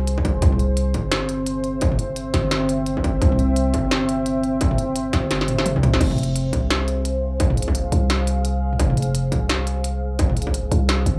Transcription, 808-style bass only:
Already playing: C2
0.42 C2
0.95 G1
2.34 G1
3.22 C2
3.74 G1
5.13 G1
5.83 C2
6.01 F1
6.53 C2
7.92 C2
8.79 F1
9.32 C2
10.72 C2
11.06 G1

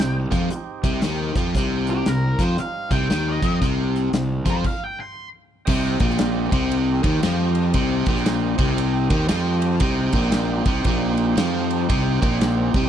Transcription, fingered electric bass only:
0.00 C2
0.32 F2
0.51 muted fingered electric bass stroke
0.84 C2
1.03 D#2
1.36 F2
1.55 C2
2.06 C2
2.39 F2
2.59 muted fingered electric bass stroke
2.91 C2
3.12 D#2
3.43 F2
3.62 C2
4.13 C2
4.45 F2
5.68 C2
6.00 A#1
6.52 C2
7.04 D#2
7.24 F2
7.74 C2
8.07 A#1
8.59 C2
9.10 D#2
9.31 F2
9.81 C2
10.13 A#1
10.66 C2
10.85 A#1
11.37 F2
11.90 C2
12.22 A#1
12.74 C2

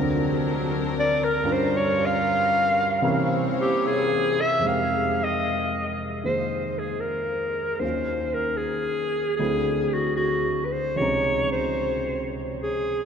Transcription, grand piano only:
Already playing: D2 D3 F#3 C4 F4 A#4
1.44 G2 G3 C#4 F4 A#4
3.02 C3 E3 C#4 E4 A#4
4.59 F2 C3
4.63 G#3 D#4
4.68 A#4 G5
6.24 D#3 A#3 F4 G#4 C5
7.79 D#2 D#3 F#3 C#4
7.85 F4
9.39 D2 D3 F#3 A3 C4 E4
10.96 C#2 C#3 F3
11.00 C3 D#4

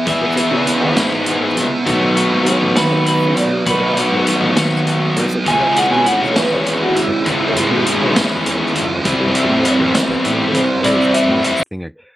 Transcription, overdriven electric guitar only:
0.06 E3 G#3 B3 E4
0.35 E3 G#3 B3 E4
0.66 E3 G#3 B3 E4
0.97 E3 G#3 B3 E4
1.26 E3 G#3 B3 E4
1.86 D#3 A3 B3 F#4
2.16 D#3 A3 B3 F#4
2.45 D#3 A3 B3 F#4
2.75 D#3 A3 B3 F#4
3.05 D#3 A3 B3 F#4
3.66 D#3 A3 B3 F#4
3.96 D#3 A3 B3 F#4
4.26 D#3 A3 B3 F#4
4.56 D#3 A3 B3 F#4
4.85 D#3 A3 B3 F#4
5.45 E3 G#3 C#4 E4
5.76 E3 G#3 C#4 E4
6.05 E3 G#3 C#4 E4
6.36 E3 G#3 C#4 E4
6.65 E3 G#3 C#4 E4
7.25 E3 G#3 C#4 E4
7.55 E3 G#3 C#4 E4
7.85 E3 G#3 C#4 E4
8.16 E3 G#3 C#4 E4
8.45 E3 G#3 C#4 E4
9.04 E3 G3 C4 E4
9.35 E3 G3 C4 E4
9.64 E3 G3 C4 E4
9.94 E3 G3 C4 E4
10.23 E3 G3 C4 E4
10.83 E3 G3 C4 E4
11.14 E3 G3 C4 E4
11.43 E3 G3 C4 E4

